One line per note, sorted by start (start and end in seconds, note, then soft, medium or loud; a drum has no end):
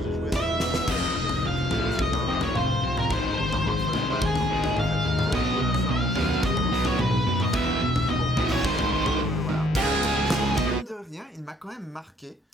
0.00 0.89 E3 medium
0.00 0.31 E4 medium
0.05 0.28 E1 medium
0.05 0.89 G#3 medium
0.32 0.78 E1 medium
0.32 0.89 E4 medium
0.32 0.91 E5 medium
0.32 kick loud
0.32 snare medium
0.60 0.89 B3 medium
0.60 snare medium
0.74 snare medium
0.88 1.05 F1 medium
0.88 1.15 F2 medium
0.88 2.28 F2 medium
0.88 1.15 C3 loud
0.88 1.15 F3 medium
0.88 1.46 D#5 medium
0.88 kick medium
0.88 floor tom medium
0.88 crash loud
1.16 1.33 F1 medium
1.16 1.42 F2 medium
1.16 1.42 C3 medium
1.29 floor tom medium
1.44 1.61 F1 medium
1.44 1.69 F2 medium
1.44 1.70 C3 medium
1.44 1.99 F3 medium
1.44 1.98 F5 medium
1.71 1.89 A1 medium
1.71 1.98 F2 medium
1.71 1.98 C3 medium
1.71 1.99 F3 medium
1.71 3.11 A3 medium
1.71 floor tom medium
1.99 2.16 C2 medium
1.99 2.25 F2 medium
1.99 2.25 C3 medium
1.99 3.11 F3 medium
1.99 2.44 D#5 medium
1.99 kick loud
2.13 floor tom medium
2.27 2.44 F1 medium
2.27 2.54 F2 medium
2.27 2.54 C3 medium
2.27 2.54 F3 medium
2.27 2.81 C4 medium
2.41 2.57 C#5 medium
2.41 floor tom medium
2.55 2.72 F1 medium
2.55 2.81 F2 medium
2.55 2.81 C3 medium
2.55 3.11 F4 medium
2.55 2.98 C5 medium
2.55 mid tom medium
2.83 3.00 C2 medium
2.83 3.08 F2 medium
2.83 3.09 C3 medium
2.83 3.11 C4 medium
2.97 3.13 A#4 medium
2.97 mid tom medium
3.10 3.28 G#1 medium
3.10 4.50 G#2 medium
3.10 3.37 G#2 medium
3.10 3.37 D#3 medium
3.10 3.38 G#3 loud
3.10 3.67 C5 medium
3.10 kick medium
3.10 floor tom medium
3.39 3.56 G#1 medium
3.39 3.64 G#2 medium
3.39 3.64 D#3 medium
3.53 floor tom medium
3.66 3.84 G#1 medium
3.66 3.92 G#2 medium
3.66 3.92 D#3 medium
3.66 4.21 G#3 medium
3.66 4.06 C5 medium
3.93 4.12 C2 medium
3.93 4.21 G#2 medium
3.93 4.21 D#3 medium
3.93 4.21 G#3 medium
3.93 5.33 C4 medium
3.93 floor tom medium
4.11 4.23 C5 medium
4.22 4.39 D#1 medium
4.22 4.47 G#2 medium
4.22 4.47 D#3 medium
4.22 5.33 G#3 medium
4.22 4.76 G#4 medium
4.22 kick loud
4.35 floor tom medium
4.50 4.67 G#1 medium
4.50 4.76 G#2 medium
4.50 4.76 D#3 medium
4.50 4.76 G#3 medium
4.50 5.04 D#4 medium
4.64 floor tom medium
4.77 4.95 G#1 medium
4.77 5.03 G#2 medium
4.77 5.03 D#3 medium
4.77 5.33 G#4 medium
4.77 5.30 F5 medium
4.77 mid tom medium
5.04 5.22 D#2 medium
5.04 5.30 G#2 medium
5.04 5.30 D#3 medium
5.04 5.33 D#4 medium
5.19 mid tom medium
5.32 5.50 B1 medium
5.32 5.59 B2 medium
5.32 5.59 F#3 loud
5.32 5.59 B3 loud
5.32 5.90 D#5 medium
5.32 kick medium
5.32 floor tom medium
5.60 5.78 B1 medium
5.60 5.86 B2 medium
5.60 5.86 F#3 medium
5.74 floor tom medium
5.88 6.06 B1 medium
5.88 6.13 B2 medium
5.88 6.14 F#3 medium
5.88 6.45 F5 medium
6.16 6.34 D#2 medium
6.16 6.42 B2 medium
6.16 6.43 F#3 medium
6.16 6.43 B3 medium
6.16 floor tom medium
6.43 6.61 F#1 medium
6.43 6.69 B2 medium
6.43 6.69 F#3 medium
6.43 6.84 D#5 medium
6.43 kick loud
6.57 floor tom medium
6.72 6.89 B1 medium
6.72 6.98 B2 medium
6.72 6.98 F#3 medium
6.72 6.98 B3 medium
6.85 6.99 C#5 medium
6.85 floor tom medium
6.99 7.16 B1 medium
6.99 7.24 B2 medium
6.99 7.24 F#3 medium
6.99 7.43 B4 medium
6.99 mid tom medium
7.26 7.44 F#2 medium
7.26 7.52 B2 medium
7.26 7.52 F#3 medium
7.40 7.54 D#5 medium
7.40 mid tom medium
7.53 7.71 E1 medium
7.53 7.80 E2 medium
7.53 7.80 B2 medium
7.53 7.80 E3 loud
7.53 8.07 E5 medium
7.53 kick loud
7.53 floor tom medium
7.81 7.99 E1 medium
7.81 8.07 E2 medium
7.81 8.07 B2 medium
7.96 floor tom medium
8.09 8.26 E1 medium
8.09 8.34 E2 medium
8.09 8.35 B2 medium
8.09 8.53 D#5 medium
8.37 8.54 A#1 medium
8.37 8.63 E2 medium
8.37 8.63 B2 medium
8.37 8.64 E3 medium
8.37 floor tom medium
8.52 8.65 C#5 medium
8.64 8.82 G#1 medium
8.64 8.91 G#2 medium
8.64 8.91 D#3 medium
8.64 8.92 G#3 loud
8.64 9.17 C5 medium
8.64 kick loud
8.79 floor tom medium
8.92 9.09 G#1 medium
8.92 9.19 G#2 medium
8.92 9.19 D#3 medium
8.92 9.19 G#3 medium
9.06 floor tom medium
9.21 9.46 G#2 medium
9.21 9.46 D#3 medium
9.49 9.73 G#2 medium
9.49 9.74 D#3 medium
9.75 10.54 C#1 medium
9.75 10.58 C#2 loud
9.75 10.83 C#3 medium
9.75 10.58 C#3 loud
9.75 10.83 F3 medium
9.75 10.83 G#3 medium
9.75 10.83 F4 medium
9.75 10.83 G#4 medium
9.75 10.55 G#4 medium
9.75 kick medium
9.75 crash loud
10.03 ride medium
10.30 snare loud
10.30 ride medium
10.57 10.83 B1 medium
10.57 10.83 B2 medium
10.57 10.83 B3 medium
10.57 10.65 D#5 loud
10.57 kick loud
10.57 ride medium